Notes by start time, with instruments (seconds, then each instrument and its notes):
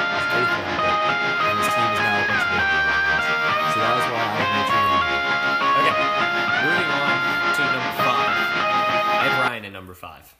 Already playing: overdriven electric guitar F3 G#3 D4 F4, lead electric guitar F5
0.17 overdriven electric guitar F3 G#3 D4 F4
0.47 overdriven electric guitar F3 G#3 D4 F4
0.78 overdriven electric guitar F3 G#3 C4 G#4, lead electric guitar D#5
1.08 overdriven electric guitar F3 G#3 C4 G#4, lead electric guitar F5
1.38 overdriven electric guitar F3 G#3 C4 G#4, lead electric guitar D#5
1.68 overdriven electric guitar F3 G#3 C4 G#4, lead electric guitar D#5
1.98 overdriven electric guitar F3 G#3 C4 G#4, lead electric guitar G#5
2.28 overdriven electric guitar F3 G#3 C4 G#4, lead electric guitar F5
2.59 overdriven electric guitar D#3 A#3 D#4 G4, lead electric guitar G5
2.89 overdriven electric guitar D#3 A#3 D#4 G4
3.19 overdriven electric guitar D#3 A#3 D#4 G4, lead electric guitar F5
3.48 overdriven electric guitar D#3 A#3 D#4 G4, lead electric guitar D#5
3.79 overdriven electric guitar D#3 A#3 D#4 G4
4.09 overdriven electric guitar D#3 A#3 D#4 G4
4.40 overdriven electric guitar G#3 C#4 F4, lead electric guitar C5
4.70 overdriven electric guitar G#3 C#4 F4, lead electric guitar C#5
5.00 overdriven electric guitar G#3 C#4 F4, lead electric guitar F5
5.31 overdriven electric guitar G#3 C#4 F4
5.61 overdriven electric guitar G#3 C#4 F4, lead electric guitar C#5
5.91 overdriven electric guitar G#3 C#4 F4, lead electric guitar D#5
6.20 overdriven electric guitar F3 G#3 D4 F4, lead electric guitar F5
6.49 overdriven electric guitar F3 G#3 D4 F4, lead electric guitar G5
6.78 overdriven electric guitar F3 G#3 D4 F4, lead electric guitar F5
7.08 overdriven electric guitar F3 G#3 D4 F4, lead electric guitar F5
7.39 overdriven electric guitar F3 G#3 D4 F4
7.70 overdriven electric guitar F3 G#3 D4 F4
8.00 overdriven electric guitar F3 G#3 C4 G#4, lead electric guitar D#5
8.28 overdriven electric guitar F3 G#3 C4, lead electric guitar F5
8.32 overdriven electric guitar G#4
8.60 overdriven electric guitar F3 G#3 C4 G#4, lead electric guitar D#5
8.90 overdriven electric guitar F3 G#3 C4 G#4, lead electric guitar D#5
9.21 overdriven electric guitar F3 G#3 C4 G#4, lead electric guitar F5